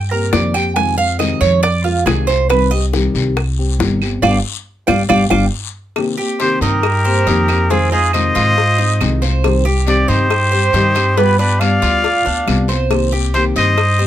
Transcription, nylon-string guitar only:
0.12 A#3 C4 G4
0.32 C3 D#3 A#3 C4 G4
0.55 A#3 C4 G4
0.76 C3 D#3 G#3 C4 F4
0.98 G#3 C4 F4
1.20 C3 D#3 G#3 C4 F4
1.63 muted nylon-string guitar stroke
1.85 G#3 C4 F4
2.07 C3 D#3 G#3 C4 F4
2.29 G#3 C4 F4
2.50 C3 D#3 G3 C4 G4
2.73 G3 C4 G4
2.94 C3 D#3 G3 C4 G4
3.59 G3 C4 G4
3.81 C3 D#3 G3 C4 G4
4.02 G3 C4 G4
4.24 G3 B3 D4
4.88 G3 B3 D4
5.09 G3 B3 D4
5.31 G3 B3 D4
5.96 C3 D#3 A#3 C4 G4
6.19 A#3 C4 G4
6.40 C3 D#3 A#3 C4 G4
6.84 muted nylon-string guitar stroke
7.05 A#3 C4 G4
7.27 C3 D#3 A#3 C4 G4
7.50 A#3 C4 G4
7.70 C3 D#3 G#3 C4 F4
7.91 G#3 C4 F4
8.14 C3 D#3 G#3 C4 F4
8.58 muted nylon-string guitar stroke
8.79 G#3 C4 F4
9.01 C3 D#3 G#3 C4 F4
9.23 G#3 C4 F4
9.44 C3 D#3 G3 C4 G4
9.65 G3 C4 G4
9.86 C3 D#3 G3 C4 G4
10.30 muted nylon-string guitar stroke
10.53 G3 C4 G4
10.74 C3 D#3 G3 C4 G4
10.97 G3 C4 G4
11.17 G3 B3 F4
11.39 B3 F4
11.61 G3 B3 F4
12.05 muted nylon-string guitar stroke
12.24 B3 F4
12.46 G3 B3 F4
12.68 B3 F4
12.90 C3 D#3 A#3 C4 G4
13.12 A#3 C4 G4
13.35 C3 D#3 A#3 C4 G4
13.77 muted nylon-string guitar stroke
13.99 A#3 C4 G4

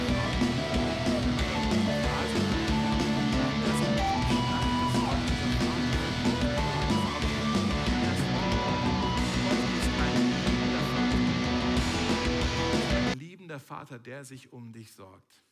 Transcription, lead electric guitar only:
0.08 D5
0.25 E5
1.55 A5
1.72 E5
1.87 D5
2.04 B4
2.21 A#4
2.35 A4
2.52 E4
2.71 D4
2.84 D4
3.64 B4
3.82 D5
3.99 G5
4.15 A5
4.31 B5
4.48 B5
6.24 B4
6.41 D5
6.58 A5
6.76 A5
6.91 B5
7.07 D6
8.34 D5 B5
8.52 D5 B5
8.66 D5 B5
8.83 F#5 A5
9.01 B5
11.94 A4
12.12 B4
12.43 B4
12.90 D5
13.06 F#5

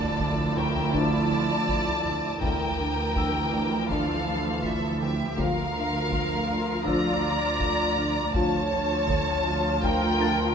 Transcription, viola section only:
Already playing: F3 E4
2.41 E3 F3
5.38 F3 F4
8.34 F3 F4

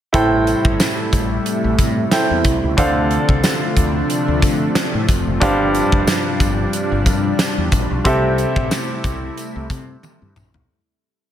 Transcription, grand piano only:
0.13 A2 E4 A4 C5 G5
2.11 E4 A4 C5 G5
2.77 D3 D4 A4 C5 F5
5.40 G2 D4 G4 C5 F5
8.04 C3 C4 G4 A4 E5

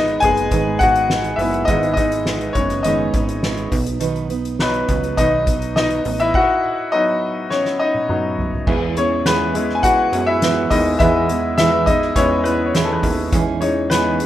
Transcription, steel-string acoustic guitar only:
Already playing: G#3 B3 D#4 B4
0.23 G#3 B3 D#4 B4
0.52 G#2 D#3 G#3 B3 D#4 B4
0.81 G#3 B3 D#4 B4
1.10 G#3 B3 D#4 B4
1.39 G#3 B3 D#4 B4
1.68 G#2 D#3 G#3 B3 D#4 B4
1.97 G#3 B3 D#4 B4
2.25 G#3 B3 D#4 B4
2.55 G#3 B3 D#4 B4
2.84 G#2 D#3 G#3 B3 D#4 B4
3.13 G#3 B3 D#4 B4
3.42 G#3 B3 D#4 B4
3.71 F#3 B3 D#4 B4
4.00 B2 D#3 F#3 B3 D#4 B4
4.29 F#3 B3 D#4 B4
4.59 F#3 B3 D#4 B4
4.88 F#3 B3 D#4 B4
5.17 B2 D#3 F#3 B3 D#4 B4
5.47 F#3 B3 D#4 B4
5.75 F#3 B3 D#4 B4
6.04 F#3 B3 D#4 B4
8.67 E2 E3 G#3 B3 E4 G#4
8.96 G#3 B3 E4 G#4
9.26 E2 E3 G#3 B3 E4 G#4
9.54 G#3 B3 E4 G#4
9.83 G#3 B3 E4 G#4
10.13 G#3 B3 E4 G#4
10.42 E2 E3 G#3 B3 E4 G#4
10.70 G#3 B3 E4 G#4
11.00 E2 E3 G#3 B3 E4 G#4
11.28 G#3 B3 E4 G#4
11.58 E2 E3 G#3 B3 E4 G#4
11.87 G#3 B3 E4 G#4
12.16 G#3 B3 E4 G#4
12.45 G#3 B3 E4 G#4
12.75 E2 E3 G#3 B3 E4 G#4
13.03 G#3 B3 E4 G#4
13.32 E2 E3 G#3 C#4 D#4 G#4
13.61 G#3 C#4 D#4 G#4
13.91 E2 E3 G#3 C#4 D#4 G#4
14.20 C#4 D#4 G#4

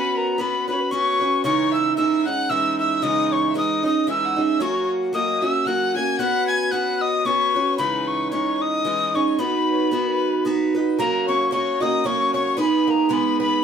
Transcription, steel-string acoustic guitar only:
Already playing: B3 C#4 F#4 B4
0.38 B3 C#4 F#4 B4
0.68 C#4 F#4 B4
0.91 B3 C#4 F#4 B4
1.20 C#4 F#4 B4
1.44 C#3 E3 G#3 C#4 D#4
1.97 E3 G#3 C#4 D#4
2.26 G#3 C#4 D#4
2.50 E3 G#3 C#4 D#4
3.02 C#3 E3 G#3 C#4 D#4
3.54 E3 G#3 C#4 D#4
3.83 G#3 C#4 D#4
4.07 E3 G#3 C#4 D#4
4.36 G#3 C#4 D#4
4.60 F#3 A#3 C#4 F#4
5.13 F#3 A#3 C#4 F#4
5.42 A#3 C#4 F#4
5.66 F#3 A#3 C#4 F#4
5.95 A#3 C#4 F#4
6.19 B3 C#4 F#4 B4
6.71 B3 C#4 F#4 B4
7.25 B3 C#4 F#4 B4
7.54 C#4 F#4 B4
7.78 C#3 E3 G#3 C#4 D#4
8.32 E3 G#3 C#4 D#4
8.84 E3 G#3 C#4 D#4
9.14 G#3 C#4 D#4
9.39 B3 D#4 F#4 B4
9.91 B3 D#4 F#4 B4
10.45 B3 D#4 F#4 B4
10.75 D#4 F#4 B4
10.99 F#3 A#3 C#4 F#4
11.51 F#3 A#3 C#4 F#4
11.81 A#3 C#4 F#4
12.04 F#3 A#3 C#4 F#4
12.57 G#3 B3 D#4 G#4
13.09 G#3 B3 D#4 G#4

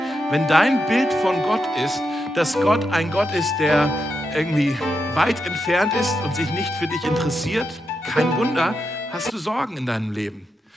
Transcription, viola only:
Already playing: C4
0.13 D4
0.73 F#4
1.63 E4
1.93 D4
2.40 C4
2.54 D4
3.67 D4
4.81 C4
5.93 B3
7.04 B3
8.16 B3
9.26 B3

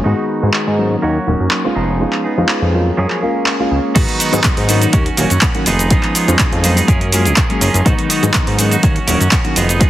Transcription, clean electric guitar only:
0.04 D#3 B3 D#4 F#4
1.02 A#3 C#4 F#4
1.75 F3 B3 D#4 G#4
2.24 B3 D#4 G#4
2.97 F3 A#3 C#4 G#4
3.22 A#3 C#4 G#4
3.95 D#3 B3 D#4 F#4
4.19 D#3 B3 D#4 F#4
4.44 D#3 B3 D#4 F#4
4.68 D#3 B3 D#4 F#4
4.81 B3 D#4 F#4
4.93 A#3 C#4 F#4
5.05 C#4 F#4
5.17 A#3 C#4 F#4
5.30 C#4 F#4
5.42 A#3 C#4 F#4
5.54 C#4 F#4
5.66 F3 B3 D#4 G#4
5.91 B3 D#4 G#4
6.14 F3 B3 D#4 G#4
6.40 B3 G#4
6.63 F3 B3 D#4 G#4
6.76 B3 D#4 G#4
6.88 F3 A#3 C#4 G#4
7.00 A#3 C#4 G#4
7.12 F3 A#3 C#4 G#4
7.25 A#3 C#4 G#4
7.36 F3 A#3 C#4 G#4
7.49 A#3 C#4 G#4
7.61 F3 A#3 C#4 G#4
7.85 D#3 B3 D#4 F#4
8.09 D#3 B3 D#4 F#4
8.34 D#3 B3 D#4 F#4
8.58 D#3 B3 D#4 F#4
8.71 B3 D#4 F#4
8.83 A#3 C#4
8.95 C#4 F#4
9.07 A#3 C#4 F#4
9.20 C#4 F#4
9.32 A#3
9.44 C#4 F#4
9.56 F3 B3 D#4 G#4
9.69 B3 D#4 G#4
9.80 F3 B3 D#4 G#4

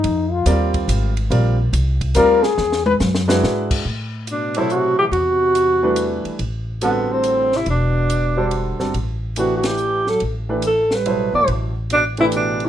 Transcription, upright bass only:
0.04 F2
0.46 D#2
0.88 G#1
1.30 A#1
1.73 C2
2.15 D2
2.58 E2
3.00 F#2
3.43 G#2
3.85 A2
5.11 E2
6.25 muted upright bass stroke
6.39 A1
7.66 E1
8.80 G1
8.94 A1
10.22 A1
11.34 E2
11.48 A1

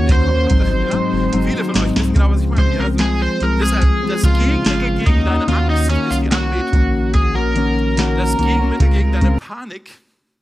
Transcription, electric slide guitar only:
0.12 C5
2.59 C5
2.80 A#4
3.01 G#4
3.22 C5
3.43 A#4
3.63 G#4
4.25 F4
5.06 D#4
5.49 F4
5.70 D#4
5.90 C#4
6.11 F4
6.32 F#4
7.14 G#4
7.35 A#4

